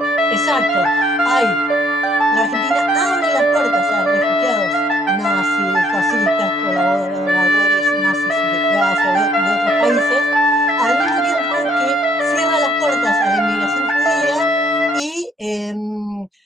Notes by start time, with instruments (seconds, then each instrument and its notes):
Already playing: hurdy-gurdy D3
0.01 soft synth lead D5, shawm D5
0.17 hurdy-gurdy D3, shawm E5, soft synth lead E5
0.52 soft synth lead E5
0.68 shawm F5, soft synth lead F5
0.84 shawm A5, soft synth lead A5
1.02 shawm G5
1.19 shawm F5, soft synth lead F5
1.69 shawm D5, soft synth lead D5
2.03 soft synth lead G5
2.20 shawm A5, soft synth lead A5
2.36 shawm A5, soft synth lead A5
2.54 shawm E5
2.70 shawm F5, soft synth lead F5
2.88 shawm G5, soft synth lead G5
3.05 soft synth lead F5, shawm F5
3.12 soft synth lead F5, shawm F5 G5
3.22 shawm E5, soft synth lead E5
3.39 shawm D5, soft synth lead D5
3.54 shawm F5
3.72 shawm F5, soft synth lead F5
3.89 soft synth lead E5
4.06 shawm D5, soft synth lead D5
4.22 hurdy-gurdy D3, shawm E5, soft synth lead E5
4.73 shawm F5, soft synth lead F5
4.90 shawm A5, soft synth lead A5
5.07 shawm G5, soft synth lead G5
5.24 shawm F5, soft synth lead F5
5.75 soft synth lead A5, shawm A5
5.83 shawm G5
5.89 soft synth lead A5, shawm A5
6.10 shawm D5
6.26 soft synth lead E5, shawm E5
6.59 soft synth lead E5
6.76 soft synth lead F5, shawm F5
7.27 soft synth lead D5, shawm D5
8.13 shawm D5, soft synth lead D5
8.30 hurdy-gurdy D3, soft synth lead E5, shawm E5
8.64 soft synth lead E5
8.81 soft synth lead F5, shawm F5
8.98 soft synth lead A5, shawm A5 A#5
9.07 shawm A5
9.15 soft synth lead G5, shawm G5
9.33 shawm F5, soft synth lead F5
9.50 soft synth lead F5
9.67 shawm D5 E5, soft synth lead E5
9.74 soft synth lead E5, shawm E5
9.83 shawm D5, soft synth lead D5
9.90 shawm C5
9.97 soft synth lead D5, shawm D5
10.33 soft synth lead A5, shawm A5
10.51 shawm A5
10.68 shawm E5
10.84 soft synth lead F5, shawm F5
11.00 soft synth lead G5, shawm G5
11.06 shawm A5
11.11 shawm G5
11.18 soft synth lead F5, shawm F5
11.35 soft synth lead E5, shawm E5
11.51 soft synth lead D5, shawm D5
11.65 soft synth lead F5, shawm G5
11.70 shawm F5
11.85 soft synth lead F5, shawm F5
12.03 soft synth lead E5, shawm E5
12.20 soft synth lead D5, shawm D5
12.36 hurdy-gurdy D3, soft synth lead E5, shawm E5
12.88 soft synth lead F5, shawm F5
13.05 shawm A5
13.22 soft synth lead G5, shawm G5
13.38 soft synth lead F5, shawm F5
13.89 soft synth lead A5, shawm A5
14.06 soft synth lead E5
14.22 soft synth lead D5, shawm D5
14.38 soft synth lead E5, shawm E5
14.89 soft synth lead F5, shawm F5